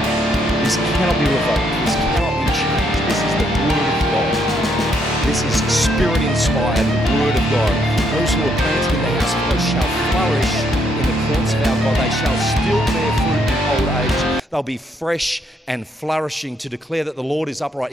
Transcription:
Already playing: distorted electric guitar D2 A2 D3 A3 F4
0.04 picked electric bass D1, lead electric guitar F4 D5, crash
0.34 picked electric bass D1, kick, crash
0.49 kick
0.63 picked electric bass A1, snare, crash
0.94 picked electric bass D1, distorted electric guitar A2 D3 A3 F4, kick, crash
0.98 distorted electric guitar D2
1.11 kick
1.26 picked electric bass A1, lead electric guitar A4 D#5, kick, crash
1.56 lead electric guitar A4 F5, kick, crash
1.86 picked electric bass F1, lead electric guitar D5 G5, snare, crash
2.10 lead electric guitar A#4 G5
2.16 picked electric bass D1, lead electric guitar C5 A5, kick, crash
2.47 picked electric bass D1, distorted electric guitar G2 D3 G3 A#3 D4 G4, lead electric guitar A#4 G5, kick, crash
2.77 picked electric bass D1, lead electric guitar A4 F5, kick, crash
2.94 kick
3.07 picked electric bass A1, lead electric guitar G4 D#5, snare, crash
3.38 picked electric bass D1, lead electric guitar A4 F5, kick, crash
3.55 kick
3.68 picked electric bass D#1, distorted electric guitar D#2 A#2 G3 G4, lead electric guitar A#4 G5, kick, crash
3.73 distorted electric guitar D#3
4.01 kick, crash
4.32 picked electric bass G1, snare
4.48 snare
4.62 picked electric bass D#1, snare
4.79 snare
4.93 picked electric bass D1, distorted electric guitar D2 A2 D3 A3 F4, kick, crash
5.23 picked electric bass D2, distorted electric guitar D2 A2, kick, crash
5.52 picked electric bass D1, distorted electric guitar D2 A2, lead electric guitar A4, kick, snare, crash
5.69 lead electric guitar A#4
5.84 distorted electric guitar D2 A2, lead electric guitar C5, kick, crash
5.99 lead electric guitar D#5
6.11 distorted electric guitar D2 A2, lead electric guitar F5, kick, crash
6.15 picked electric bass D1
6.28 lead electric guitar D#5
6.44 picked electric bass D1, distorted electric guitar D2 A2, lead electric guitar D5, kick, crash
6.59 lead electric guitar C5
6.73 picked electric bass D1, distorted electric guitar D2 A2, lead electric guitar D5, kick, snare, crash
6.89 lead electric guitar D#5
7.05 distorted electric guitar D2 A2 D3 A3 F4, lead electric guitar F5, kick, crash
7.21 lead electric guitar F#5
7.37 picked electric bass D1, distorted electric guitar D2 A2 D3 A3 F4, lead electric guitar F5, kick, crash
7.52 lead electric guitar A4
7.67 picked electric bass D1, distorted electric guitar D2 A2, lead electric guitar D5, kick, crash
7.83 lead electric guitar F5
7.97 picked electric bass D1, distorted electric guitar D2 A2, lead electric guitar F5, kick, snare, crash
8.12 lead electric guitar D#5
8.28 picked electric bass G1, distorted electric guitar D2 A2, lead electric guitar F5, kick, crash
8.42 lead electric guitar D5
8.58 picked electric bass F1, distorted electric guitar F2 C3 F3, lead electric guitar C5, kick, crash
8.89 picked electric bass A1, distorted electric guitar F2 C3, kick, crash
9.06 lead electric guitar A#4
9.18 picked electric bass A#1, distorted electric guitar A#2 F3 A#3, lead electric guitar A4, kick, snare, crash
9.51 picked electric bass C2, distorted electric guitar A#2 F3, kick, crash
9.81 picked electric bass D1, distorted electric guitar D2 A2 D3 A3, kick, crash
9.85 distorted electric guitar F4
9.97 lead electric guitar F4
10.10 distorted electric guitar D2 A2, picked electric bass D2, lead electric guitar A4, kick, crash
10.28 lead electric guitar D5
10.42 picked electric bass D1, distorted electric guitar D2 A2, lead electric guitar F5, kick, snare, crash
10.59 lead electric guitar D5
10.73 distorted electric guitar D2 A2, kick, crash
11.03 picked electric bass D1, distorted electric guitar D2 A2, kick, crash
11.34 picked electric bass D1, distorted electric guitar D2 A2, kick, crash
11.49 lead electric guitar C#5
11.64 picked electric bass D1, distorted electric guitar D2 A2, lead electric guitar D5, kick, snare, crash
11.82 lead electric guitar D#5
11.95 distorted electric guitar D2 A2 D3 A3 F4, lead electric guitar F5, kick, crash
12.13 lead electric guitar F#5
12.26 picked electric bass D1, distorted electric guitar D2 A2 D3 A3 F4, lead electric guitar F5, kick, crash
12.41 lead electric guitar G5
12.56 picked electric bass D1, distorted electric guitar D2 A2, lead electric guitar G#5, kick, crash
12.72 lead electric guitar A#5
12.87 picked electric bass D1, distorted electric guitar D2 A2, lead electric guitar A5, kick, snare, crash
13.05 lead electric guitar A#5
13.18 picked electric bass F1, distorted electric guitar D2 A2, lead electric guitar G5, kick, crash
13.33 lead electric guitar D#5
13.47 picked electric bass G1, distorted electric guitar G2 D3 G3, lead electric guitar D5, kick, crash
13.78 picked electric bass G1, distorted electric guitar G2 D3, kick, crash
14.09 picked electric bass F1, distorted electric guitar F2 C3 F3, lead electric guitar C5, kick, snare

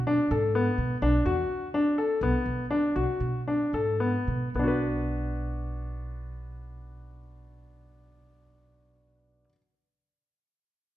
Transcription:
Already playing: upright bass B2
0.07 grand piano D4
0.31 upright bass G#2, grand piano A4
0.55 grand piano B3
0.78 upright bass B2
1.02 upright bass B1, grand piano D4
1.26 upright bass E2, grand piano F#4
1.74 grand piano D4
1.98 grand piano A4
2.21 upright bass B1, grand piano B3
2.46 upright bass B1
2.71 grand piano D4
2.96 upright bass B1, grand piano F#4
3.20 upright bass B2
3.48 grand piano D4
3.73 upright bass G#2, grand piano A4
4.00 grand piano B3
4.28 upright bass B2
4.54 upright bass B1, grand piano B3
4.59 grand piano D4
4.64 grand piano F#4 B4

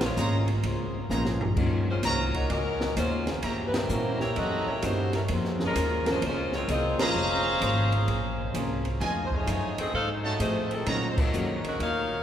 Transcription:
Already playing: upright bass A#1
0.01 saxophone section G#3 F4 C5 C#5, snare, ride
0.16 upright bass G#1, grand piano G#3 A#3 C4 C#4 F4, steel-string acoustic guitar A#3 C#4 G#4 C5, trumpet section G#4 C5 C#5 A#5, hi-hat pedal
0.48 ride
0.62 upright bass C#2, steel-string acoustic guitar A#3 C#4 G#4 C5, ride
0.94 muted upright bass stroke
1.09 upright bass A#1, grand piano G#3 A#3 C4 C#4 F4, steel-string acoustic guitar A#3 C#4 G#4 C5, trumpet section G#4 C5 C#5 A#5, snare, hi-hat pedal
1.25 snare
1.41 floor tom
1.56 upright bass D#2, steel-string acoustic guitar D#3 A#3 C#4 F#4, grand piano F#3 A#3 C#4 D#4 F4, kick, crash
1.87 saxophone section G#3 C#4 F4 C5, muted upright bass stroke
2.02 upright bass C2, steel-string acoustic guitar D#3 A#3 C#4 F#4, saxophone section G#3 C#4 F4 C5, trumpet section F#4 C#5 D#5 A#5, snare, hi-hat pedal, ride
2.34 saxophone section A#3 D#4 F#4 C#5, kick, ride
2.48 upright bass C#2, steel-string acoustic guitar D#3 A#3 C#4 F#4, saxophone section C#4 F#4 A#4 D5 D#5, ride
2.81 snare
2.96 upright bass D#2, steel-string acoustic guitar D#3 A#3 C#4 F#4, saxophone section G#3 C#4 F4 C5, hi-hat pedal, ride
3.27 saxophone section F3 A#3 C#4 G#4, snare, ride
3.42 upright bass G2, steel-string acoustic guitar E3 A#3 C#4 G4, trumpet section C#4 G4 E5 A#5, ride
3.67 saxophone section B4
3.74 saxophone section A#3 E4 G4 C5, snare, ride
3.89 upright bass A#2, steel-string acoustic guitar E3 A#3 C#4 G4, grand piano G3 A#3 C#4 E4 F#4, hi-hat pedal
4.20 saxophone section A#3 E4 G4 C#5, snare
4.36 upright bass F#2, steel-string acoustic guitar E3 A#3 C#4 G4, saxophone section C4 F#4 A4 D#5, ride
4.68 saxophone section A#3 E4 G4 C#5, muted upright bass stroke
4.82 upright bass G2, steel-string acoustic guitar E3 A#3 C#4 G4, grand piano G3 A#3 C#4 E4 F#4, saxophone section A3 D#4 F#4 C5, hi-hat pedal, ride
5.13 saxophone section G3 C#4 E4 A#4, snare, ride
5.28 upright bass F2, steel-string acoustic guitar A#3 C#4 G#4, ride
5.33 steel-string acoustic guitar C5
5.45 snare
5.59 grand piano F3 A#3 C4 C#4 G#4, snare
5.65 saxophone section G#3 C#4 F4 A#4
5.75 upright bass D#2, steel-string acoustic guitar A#3 C#4 G#4 C5, hi-hat pedal, ride
6.05 grand piano F3 A#3 C4 C#4 A#4, snare, ride
6.10 saxophone section G#3 C#4 F4 C5
6.21 upright bass C#2, steel-string acoustic guitar A#3 C#4 G#4 C5, ride
6.26 saxophone section G#3 C#4 F4 C5
6.53 saxophone section G#3 C4 F4 C#5, snare
6.68 upright bass C2, steel-string acoustic guitar A#3 C#4 G#4 C5, saxophone section C4 F4 G#4 D#5, hi-hat pedal, ride
6.98 grand piano F3 A#3 C4 C#4 F4, trumpet section C#4 G#4 C5 A#5, saxophone section C#4 G#4 C5 F5, muted upright bass stroke, snare, ride
7.14 upright bass F1, steel-string acoustic guitar A#3 C#4 G#4 C5
7.60 upright bass G#1, grand piano F3 A#3 C4 C#4 G#4, steel-string acoustic guitar A#3 C#4 G#4 C5, trumpet section G#4 C5 C#5 A#5, hi-hat pedal, ride
7.92 ride
8.07 upright bass A#1, steel-string acoustic guitar A#3 C#4 G#4 C5, ride
8.54 upright bass C2, grand piano F3 A#3 C4 C#4 G#4, steel-string acoustic guitar A#3 C#4 G#4 C5, hi-hat pedal, ride
8.85 ride
9.00 upright bass F2, steel-string acoustic guitar F3 A3 D#4 G#4, trumpet section F4 G#4 D#5 G#5, snare, ride
9.25 saxophone section C5
9.32 saxophone section A3 D#4 G#4 C#5, kick
9.46 upright bass F#2, steel-string acoustic guitar F3 A3 D#4 G#4, hi-hat pedal, ride
9.78 saxophone section C4 G#4 A4 D#5, muted upright bass stroke, ride
9.93 upright bass G#2, steel-string acoustic guitar F3 A3 D#4 G#4, saxophone section D#4 A4 C5 F5
10.24 saxophone section A3 D#4 F#4 C#5, trumpet section F4 A4 D#5 A5
10.39 upright bass A2, steel-string acoustic guitar F3 A3 D#4 G#4, grand piano F3 A3 C4 D#4 G#4, saxophone section A3 D#4 G#4 C5, hi-hat pedal, ride
10.71 saxophone section D#3 G#3 C4 A4, ride
10.86 upright bass A#2, steel-string acoustic guitar D#3 A#3 C#4 F#4, grand piano F#3 A#3 C#4 D#4 F4, trumpet section F#4 C#5 D#5 A#5, ride
11.10 saxophone section C5
11.18 saxophone section A#3 D#4 F#4 C#5, kick, crash
11.33 upright bass F#2, steel-string acoustic guitar D#3 A#3 C#4 F#4, hi-hat pedal
11.64 saxophone section C#4 F#4 A#4 D#5, muted upright bass stroke, ride
11.79 upright bass D#2, steel-string acoustic guitar D#3 A#3 C#4 F#4, saxophone section D#4 A#4 C#5 F5, ride

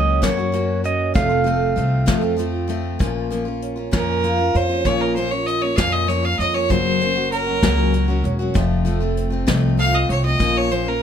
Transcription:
Already playing: upright bass C#2, steel-string acoustic guitar F#3 A#3 C#4 F#4, twelve-string acoustic guitar A#3, pedal steel guitar D#5
0.22 steel-string acoustic guitar F#2 C#3 F#3 A#3 C#4 F#4, upright bass F#2, pedal steel guitar C#5, kick, snare, closed hi-hat
0.37 steel-string acoustic guitar F#3 A#3 C#4 F#4
0.52 steel-string acoustic guitar F#3 A#3 C#4 F#4, closed hi-hat
0.84 steel-string acoustic guitar F#3 A#3 C#4 F#4, pedal steel guitar D#5, closed hi-hat
1.14 upright bass F1, steel-string acoustic guitar F2 C3 F3 A3 C4 F4, pedal steel guitar F5, kick, closed hi-hat
1.29 steel-string acoustic guitar F3 A3 C4 F4
1.44 steel-string acoustic guitar F3 A3 C4 F4, closed hi-hat
1.76 upright bass C2, steel-string acoustic guitar F3 A3 C4 F4, closed hi-hat
2.06 steel-string acoustic guitar F2 C3 F3 A3 C4 F4, upright bass F2, kick, snare, closed hi-hat
2.21 steel-string acoustic guitar F3 A3 C4 F4
2.37 steel-string acoustic guitar F3 A3 C4 F4, closed hi-hat
2.68 steel-string acoustic guitar F3 A3 C4 F4, closed hi-hat
2.99 upright bass A#1, steel-string acoustic guitar A#2 F3 A#3 C#4 F4, kick, closed hi-hat
3.30 steel-string acoustic guitar F3 A#3 C#4 F4, closed hi-hat
3.45 steel-string acoustic guitar A#3 C#4 F4
3.62 twelve-string acoustic guitar C#4, closed hi-hat
3.76 steel-string acoustic guitar A#3 C#4 F4
3.91 upright bass F2, steel-string acoustic guitar A#2 F3 A#3 C#4 F4, fiddle A#4, kick, snare, closed hi-hat
4.22 steel-string acoustic guitar F3 A#3 C#4 F4, closed hi-hat
4.38 steel-string acoustic guitar A#3 C#4 F4
4.55 upright bass F2, twelve-string acoustic guitar C#4, fiddle C5, closed hi-hat
4.69 steel-string acoustic guitar A#3 C#4 F4
4.85 upright bass A#1, steel-string acoustic guitar A#2 F3 A#3 C#4 F4, fiddle C#5, kick, closed hi-hat
5.01 fiddle A#4
5.16 steel-string acoustic guitar F3 A#3 C#4 F4, fiddle C5, closed hi-hat
5.31 steel-string acoustic guitar A#3 C#4 F4, fiddle C#5
5.46 twelve-string acoustic guitar C#4, fiddle D#5, closed hi-hat
5.61 steel-string acoustic guitar A#3 C#4 F4, fiddle C#5
5.76 upright bass F2, steel-string acoustic guitar A#2 F3 A#3 C#4 F4, fiddle F5, kick, snare, closed hi-hat
5.92 fiddle D#5
6.07 steel-string acoustic guitar F3 A#3 C#4 F4, fiddle C#5, closed hi-hat
6.23 steel-string acoustic guitar A#3 C#4 F4, fiddle F5
6.39 upright bass F2, twelve-string acoustic guitar C#4, fiddle D#5, closed hi-hat
6.54 steel-string acoustic guitar A#3 C#4 F4, fiddle C#5
6.69 upright bass F#1, steel-string acoustic guitar F#2 C#3 F#3 A#3 C#4 F#4, fiddle C5, kick, closed hi-hat
7.00 steel-string acoustic guitar F#3 A#3 C#4 F#4, closed hi-hat
7.15 steel-string acoustic guitar F#3 A#3 C#4 F#4
7.32 twelve-string acoustic guitar C#4, fiddle A#4, closed hi-hat
7.46 steel-string acoustic guitar F#3 A#3 C#4 F#4
7.62 upright bass C#2, steel-string acoustic guitar F#2 C#3 F#3 A#3 C#4 F#4, kick, snare, closed hi-hat
7.93 steel-string acoustic guitar F#3 A#3 C#4 F#4, closed hi-hat
8.08 steel-string acoustic guitar F#3 A#3 C#4 F#4
8.24 upright bass E1, twelve-string acoustic guitar C#4, closed hi-hat
8.39 steel-string acoustic guitar F#3 A#3 C#4 F#4
8.54 upright bass F1, steel-string acoustic guitar F2 C3 F3 A3 C4 F4, kick, closed hi-hat
8.85 steel-string acoustic guitar F3 A3 C4 F4, closed hi-hat
9.00 steel-string acoustic guitar F3 A3 C4 F4
9.17 twelve-string acoustic guitar C4, closed hi-hat
9.30 steel-string acoustic guitar F3 A3 C4 F4
9.47 upright bass C2, steel-string acoustic guitar F2 C3 F3 A3 C4 F4, kick, snare, closed hi-hat
9.78 steel-string acoustic guitar F3 A3 C4 F4, fiddle F5, closed hi-hat
9.92 steel-string acoustic guitar F3 A3 C4 F4, fiddle D#5
10.09 upright bass C2, twelve-string acoustic guitar C4, fiddle C#5, closed hi-hat
10.24 steel-string acoustic guitar F3 A3 C4 F4, fiddle D#5
10.39 upright bass A#1, steel-string acoustic guitar A#2 F3 A#3 C#4 F4, kick, closed hi-hat
10.57 fiddle C#5
10.69 steel-string acoustic guitar F3 A#3 C#4 F4, fiddle C5, closed hi-hat
10.85 steel-string acoustic guitar A#3 C#4 F4, fiddle A#4

